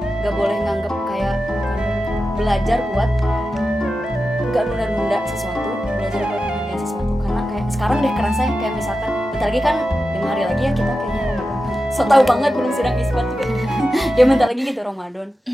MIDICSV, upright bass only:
0, 0, Header, 1, 2, 480
1, 0, Start_track
1, 0, Tempo, 583090
1, 12, Time_signature, 2, 2, 24, 8
1, 11916, End_track
2, 0, Start_track
2, 0, Title_t, "Upright bass"
2, 0, Program_c, 0, 32
2, 12, Note_on_c, 0, 33, 97
2, 301, Note_off_c, 0, 33, 0
2, 501, Note_on_c, 0, 40, 94
2, 787, Note_off_c, 0, 40, 0
2, 985, Note_on_c, 0, 28, 95
2, 1125, Note_off_c, 0, 28, 0
2, 1231, Note_on_c, 0, 35, 71
2, 1439, Note_off_c, 0, 35, 0
2, 1465, Note_on_c, 0, 32, 77
2, 1676, Note_off_c, 0, 32, 0
2, 1706, Note_on_c, 0, 28, 77
2, 1917, Note_off_c, 0, 28, 0
2, 1936, Note_on_c, 0, 28, 88
2, 2223, Note_off_c, 0, 28, 0
2, 2418, Note_on_c, 0, 35, 100
2, 2704, Note_off_c, 0, 35, 0
2, 2900, Note_on_c, 0, 38, 99
2, 3186, Note_off_c, 0, 38, 0
2, 3372, Note_on_c, 0, 35, 94
2, 3659, Note_off_c, 0, 35, 0
2, 3840, Note_on_c, 0, 33, 99
2, 4131, Note_off_c, 0, 33, 0
2, 4325, Note_on_c, 0, 33, 96
2, 4614, Note_off_c, 0, 33, 0
2, 4801, Note_on_c, 0, 32, 94
2, 5091, Note_off_c, 0, 32, 0
2, 5284, Note_on_c, 0, 39, 92
2, 5573, Note_off_c, 0, 39, 0
2, 5757, Note_on_c, 0, 28, 97
2, 6047, Note_off_c, 0, 28, 0
2, 6230, Note_on_c, 0, 35, 97
2, 6523, Note_off_c, 0, 35, 0
2, 6717, Note_on_c, 0, 38, 107
2, 7008, Note_off_c, 0, 38, 0
2, 7194, Note_on_c, 0, 33, 96
2, 7486, Note_off_c, 0, 33, 0
2, 7682, Note_on_c, 0, 33, 101
2, 7971, Note_off_c, 0, 33, 0
2, 8154, Note_on_c, 0, 40, 107
2, 8446, Note_off_c, 0, 40, 0
2, 8638, Note_on_c, 0, 28, 104
2, 8928, Note_off_c, 0, 28, 0
2, 9116, Note_on_c, 0, 26, 91
2, 9224, Note_off_c, 0, 26, 0
2, 9229, Note_on_c, 0, 28, 90
2, 9342, Note_off_c, 0, 28, 0
2, 9347, Note_on_c, 0, 32, 62
2, 9460, Note_off_c, 0, 32, 0
2, 9465, Note_on_c, 0, 35, 73
2, 9580, Note_off_c, 0, 35, 0
2, 9585, Note_on_c, 0, 37, 99
2, 9880, Note_off_c, 0, 37, 0
2, 10078, Note_on_c, 0, 42, 92
2, 10369, Note_off_c, 0, 42, 0
2, 10559, Note_on_c, 0, 35, 94
2, 10849, Note_off_c, 0, 35, 0
2, 11049, Note_on_c, 0, 35, 85
2, 11336, Note_off_c, 0, 35, 0
2, 11525, Note_on_c, 0, 33, 98
2, 11813, Note_off_c, 0, 33, 0
2, 11916, End_track
0, 0, End_of_file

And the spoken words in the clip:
Gak boleh nganggep kayak bukan gak boleh. Belajar buat nggak nunda-nunda sesuatu. Belajar buat menghargai sesuatu. Karena kayak sekarang deh kerasa ya kayak misalkan bentar lagi kan lima hari lagi ya kita kayaknya Ramadan. So tau banget belum sidang isbat juga. Ya bentar lagi gitu Ramadan.